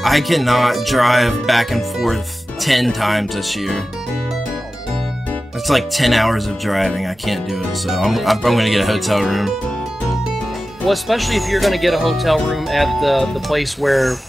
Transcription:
0.09 upright bass G#2, steel-string acoustic guitar E3 B3 D4 G#4 D5
0.35 steel-string acoustic guitar F#4
0.48 upright bass A2, steel-string acoustic guitar E3 B3 D4 G#4 B4
0.74 steel-string acoustic guitar D5
0.88 upright bass B2, steel-string acoustic guitar E3 B3 D4 G#4 C#5
1.14 steel-string acoustic guitar D5
1.28 upright bass G#2, steel-string acoustic guitar E3 B3 D4 G#4 C#5
1.43 steel-string acoustic guitar B4
1.57 steel-string acoustic guitar C#5
1.68 upright bass F#2, steel-string acoustic guitar E3 B3 D4 G#4 D5
1.94 steel-string acoustic guitar B4
2.08 upright bass E2, steel-string acoustic guitar E3 B3 D4 G#4
2.48 upright bass C#2, steel-string acoustic guitar E3 G3 C#4 E4 A4
2.88 upright bass A1, steel-string acoustic guitar E3 G3 C#4 E4 A4
3.28 upright bass G1, steel-string acoustic guitar E3 G3 C#4 E4 A4
3.55 steel-string acoustic guitar D5
3.66 upright bass F#1, steel-string acoustic guitar E3 G3 C#4 E4 A4 C#5
3.93 steel-string acoustic guitar A#4
4.06 upright bass E1, steel-string acoustic guitar E3 B3 D4 G#4 B4
4.31 steel-string acoustic guitar E5
4.46 upright bass G#1, steel-string acoustic guitar E3 B3 D4 G#4 G#5
4.73 steel-string acoustic guitar F5
4.86 upright bass B1, steel-string acoustic guitar E3 B3 D4 G#4 F#5
5.25 upright bass D2, steel-string acoustic guitar E3 B3 D4 G#4
5.53 steel-string acoustic guitar D5
5.65 upright bass E2, steel-string acoustic guitar E3 B3 D4 G#4
6.04 upright bass C#2, steel-string acoustic guitar E3 B3 D4 G#4
6.44 upright bass D2, steel-string acoustic guitar E3 B3 D4 G#4
6.83 upright bass A2, steel-string acoustic guitar E3 B3 D4 G#4
7.22 upright bass G#2, steel-string acoustic guitar D#3 F#3 B3 D#4 G#4
7.49 steel-string acoustic guitar B4
7.63 upright bass F#2, steel-string acoustic guitar D#3 F#3 B3 D#4 G#4 D#5
7.88 steel-string acoustic guitar F#5
8.02 upright bass C#2, steel-string acoustic guitar C#3 G#3 B3 F4 G#4 F5
8.30 steel-string acoustic guitar G#4
8.42 upright bass F2, steel-string acoustic guitar C#3 G#3 B3 F4 G#4 B4
8.67 steel-string acoustic guitar D5
8.81 upright bass F#2, steel-string acoustic guitar C#3 E3 A3 C#4 F#4 C#5
9.06 steel-string acoustic guitar A4
9.20 upright bass D2, steel-string acoustic guitar C#3 E3 A3 C#4 F#4 G#4
9.47 steel-string acoustic guitar B4
9.61 upright bass C#2, steel-string acoustic guitar C#3 E3 A3 C#4 F#4 A4
9.86 steel-string acoustic guitar G#4
10.00 upright bass B1, steel-string acoustic guitar C#3 E3 A3 C#4 F#4 A#4
10.26 steel-string acoustic guitar A4
10.40 upright bass A1, steel-string acoustic guitar C#3 E3 A3 C#4 F#4 G#4
10.54 steel-string acoustic guitar A4
10.68 steel-string acoustic guitar G#4
10.80 upright bass G#1, steel-string acoustic guitar C#3 E3 A3 C#4 F#4
11.07 steel-string acoustic guitar G#4
11.20 upright bass F#1, steel-string acoustic guitar C#3 E3 A3 C#4 F#4 A4
11.59 upright bass A1, steel-string acoustic guitar C#3 E3 A3 C#4 F#4 E5
11.87 steel-string acoustic guitar D5
11.99 upright bass B1, steel-string acoustic guitar B2 F#3 A3 D#4 F#4 D#5
12.26 steel-string acoustic guitar E5
12.37 upright bass C#2, steel-string acoustic guitar B2 F#3 A3 D#4 F#4 F#5
12.66 steel-string acoustic guitar A5
12.79 upright bass D#2, steel-string acoustic guitar B2 F#3 A3 D#4 F#4
13.19 upright bass F#2, steel-string acoustic guitar B2 F#3 A3 D#4 F#4
13.43 steel-string acoustic guitar D5

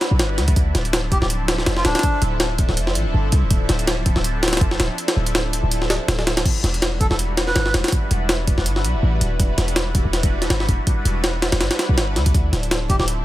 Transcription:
Already playing: analog synth pad G3 D4 E4 F#4 B4
0.01 snare, closed hi-hat
0.11 808-style bass B1
0.19 808-style bass G1, snare, closed hi-hat
0.38 808-style bass D2, snare, closed hi-hat
0.48 kick, closed hi-hat
0.56 analog synth pad F3 C4 D4 E4 A4, kick, closed hi-hat
0.75 808-style bass D1, snare, closed hi-hat
0.85 closed hi-hat
0.93 snare, closed hi-hat
1.12 analog synth pad F3 C4 D4 E4 A4, melodica G4, kick, closed hi-hat
1.22 808-style bass D1, melodica G4, snare
1.30 closed hi-hat
1.48 snare, closed hi-hat
1.58 snare
1.66 808-style bass F1, snare, closed hi-hat
1.77 melodica F4, snare
1.85 808-style bass D1, melodica D4, snare, closed hi-hat
1.95 snare, closed hi-hat
1.99 snare, closed hi-hat
2.03 analog synth pad F3 C4 D4 E4 A4, kick, closed hi-hat
2.22 808-style bass D1, closed hi-hat
2.40 snare, closed hi-hat
2.58 analog synth pad F3 C4 D4 E4 A4, kick, closed hi-hat
2.69 808-style bass D1, snare
2.77 808-style bass F1, closed hi-hat
2.87 snare
2.95 808-style bass A1, closed hi-hat
3.06 808-style bass D1
3.14 808-style bass G1
3.32 808-style bass C2, closed hi-hat
3.43 808-style bass D1
3.51 analog synth pad F3 C4 D4 E4 A4, kick, closed hi-hat
3.69 808-style bass D1, snare, closed hi-hat
3.79 closed hi-hat
3.87 snare, closed hi-hat
4.06 analog synth pad F3 C4 D4 E4 A4, kick, closed hi-hat
4.16 808-style bass D1, snare
4.24 closed hi-hat
4.43 snare, closed hi-hat
4.48 snare, closed hi-hat
4.53 snare, closed hi-hat
4.57 snare, closed hi-hat
4.61 808-style bass F1, kick, closed hi-hat
4.71 snare
4.80 808-style bass D1, snare, closed hi-hat
4.98 analog synth pad F3 C4 D4 E4 A4, closed hi-hat
5.08 snare, closed hi-hat
5.16 808-style bass D1
5.26 closed hi-hat
5.35 snare, closed hi-hat
5.53 analog synth pad F3 C4 D4 E4 A4, closed hi-hat
5.63 808-style bass D1
5.71 closed hi-hat
5.82 snare
5.90 snare, closed hi-hat
6.08 808-style bass D1, snare, closed hi-hat
6.19 snare
6.27 snare, closed hi-hat
6.37 snare, closed hi-hat
6.45 analog synth pad G3 D4 E4 F#4 B4, kick, closed hi-hat, crash
6.64 808-style bass E1, snare, closed hi-hat
6.74 closed hi-hat
6.82 snare, closed hi-hat
7.00 analog synth pad G3 D4 E4 F#4 B4, melodica A4, kick, closed hi-hat
7.10 808-style bass E1, melodica A4, snare
7.19 closed hi-hat
7.37 snare, closed hi-hat
7.47 melodica B4, snare
7.56 808-style bass G1, snare, closed hi-hat
7.66 snare
7.74 808-style bass E1, snare, closed hi-hat
7.84 snare, closed hi-hat
7.88 snare, closed hi-hat
7.92 analog synth pad G3 D4 E4 F#4 B4, kick, closed hi-hat
8.11 808-style bass E1, closed hi-hat
8.29 snare, closed hi-hat
8.47 analog synth pad G3 D4 E4 F#4 B4, kick, closed hi-hat
8.58 808-style bass E1, snare
8.66 808-style bass G1, closed hi-hat
8.76 snare
8.84 808-style bass B1, closed hi-hat
8.94 808-style bass E1
9.03 808-style bass A1
9.21 808-style bass D1, closed hi-hat
9.31 808-style bass E1
9.40 analog synth pad G3 D4 E4 F#4 B4, kick, closed hi-hat
9.58 808-style bass E1, snare, closed hi-hat
9.68 closed hi-hat
9.76 snare, closed hi-hat
9.95 analog synth pad G3 D4 E4 F#4 B4, kick, closed hi-hat
10.05 808-style bass E1
10.13 snare, closed hi-hat
10.23 kick, closed hi-hat
10.42 snare, closed hi-hat
10.50 808-style bass G1, snare, closed hi-hat
10.60 snare
10.69 808-style bass E1, kick, closed hi-hat
10.87 analog synth pad G3 D4 E4 F#4 B4, kick, closed hi-hat
11.05 808-style bass E1, closed hi-hat
11.24 snare, closed hi-hat
11.42 analog synth pad G3 D4 E4 F#4 B4, snare, closed hi-hat
11.52 808-style bass E1, snare, closed hi-hat
11.61 808-style bass G1, snare, closed hi-hat
11.71 snare, closed hi-hat
11.79 snare, closed hi-hat
11.89 808-style bass B1
11.97 808-style bass G1, snare, closed hi-hat
12.16 808-style bass D2, snare, closed hi-hat
12.26 kick, closed hi-hat
12.34 analog synth pad F3 C4 D4 E4 A4, kick, closed hi-hat
12.53 808-style bass D1, snare, closed hi-hat
12.63 closed hi-hat
12.71 snare, closed hi-hat
12.90 analog synth pad F3 C4 D4 E4 A4, melodica G4, kick, closed hi-hat
12.99 808-style bass D1, melodica G4, snare
13.08 closed hi-hat

